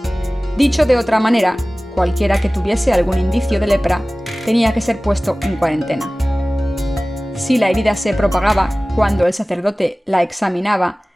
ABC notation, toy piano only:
X:1
M:4/4
L:1/16
Q:1/4=78
K:Dbmix
V:1 name="Toy piano"
z16 | f z d d' z4 f z3 f z d d' | z4 f z3 f z d d' z4 |]